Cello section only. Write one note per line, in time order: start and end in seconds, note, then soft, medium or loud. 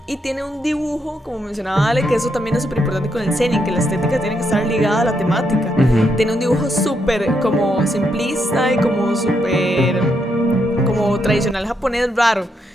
1.77 1.85 D3 soft
2.02 2.10 D3 soft
2.52 2.60 D3 soft
2.78 2.86 D3 soft
3.27 3.35 D3 soft
3.52 3.60 D3 soft
3.78 3.86 D3 soft
4.03 4.11 D3 soft
4.53 4.61 D3 soft
4.78 4.86 D3 soft
5.28 5.36 D3 soft
5.53 5.61 D3 soft
5.77 5.85 D3 soft
6.02 6.10 D3 soft
6.52 6.60 D3 soft
6.78 6.86 D3 soft
7.28 7.36 D3 soft
7.52 7.60 D3 soft
7.78 7.86 D3 soft
8.02 8.10 D3 soft
8.53 8.61 D3 soft
8.78 8.86 D3 soft
9.28 9.36 D3 soft
9.53 9.61 D3 soft
9.78 9.86 C3 soft
10.03 10.11 C3 soft
10.53 10.61 C3 soft
10.78 10.86 C3 soft
11.28 11.36 C3 soft